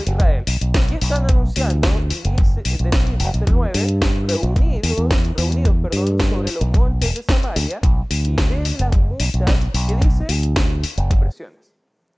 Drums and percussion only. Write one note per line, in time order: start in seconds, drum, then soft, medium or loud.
0.07 closed hi-hat medium
0.20 kick loud
0.20 closed hi-hat medium
0.47 open hi-hat loud
0.61 closed hi-hat medium
0.74 kick loud
0.74 snare loud
0.74 closed hi-hat medium
0.88 closed hi-hat soft
1.01 open hi-hat loud
1.16 closed hi-hat medium
1.29 kick loud
1.29 closed hi-hat medium
1.56 open hi-hat loud
1.70 closed hi-hat medium
1.83 kick loud
1.83 snare loud
1.83 closed hi-hat medium
2.10 open hi-hat loud
2.25 closed hi-hat medium
2.38 kick loud
2.38 closed hi-hat medium
2.65 open hi-hat loud
2.79 closed hi-hat medium
2.92 kick loud
2.92 snare loud
2.92 closed hi-hat medium
3.07 closed hi-hat soft
3.20 open hi-hat loud
3.34 closed hi-hat medium
3.47 kick loud
3.47 closed hi-hat medium
3.74 open hi-hat loud
3.89 closed hi-hat soft
4.02 kick loud
4.02 snare loud
4.02 closed hi-hat medium
4.29 open hi-hat loud
4.43 closed hi-hat medium
4.56 kick loud
4.56 closed hi-hat medium
4.83 open hi-hat loud
4.98 closed hi-hat medium
5.11 kick loud
5.11 snare loud
5.11 closed hi-hat medium
5.25 closed hi-hat soft
5.38 open hi-hat loud
5.52 closed hi-hat medium
5.65 kick loud
5.65 closed hi-hat medium
5.92 open hi-hat loud
6.07 closed hi-hat medium
6.20 kick loud
6.20 snare loud
6.20 closed hi-hat medium
6.47 open hi-hat loud
6.61 closed hi-hat soft
6.74 kick loud
6.74 closed hi-hat medium
7.02 open hi-hat loud
7.16 closed hi-hat medium
7.29 kick loud
7.29 snare loud
7.29 closed hi-hat medium
7.43 closed hi-hat soft
7.56 open hi-hat loud
7.71 closed hi-hat medium
7.83 kick loud
7.83 closed hi-hat medium
8.11 open hi-hat loud
8.25 closed hi-hat soft
8.38 kick loud
8.38 snare loud
8.38 closed hi-hat medium
8.65 open hi-hat loud
8.79 closed hi-hat soft
8.92 kick loud
8.92 closed hi-hat medium
9.20 open hi-hat loud
9.34 closed hi-hat soft
9.47 kick loud
9.47 snare loud
9.47 closed hi-hat medium
9.61 closed hi-hat soft
9.74 open hi-hat loud
9.89 closed hi-hat medium
10.02 kick loud
10.02 closed hi-hat medium
10.29 open hi-hat loud
10.43 closed hi-hat medium
10.56 kick loud
10.56 snare loud
10.56 closed hi-hat medium
10.84 open hi-hat loud
10.98 closed hi-hat medium
11.11 kick loud
11.11 closed hi-hat medium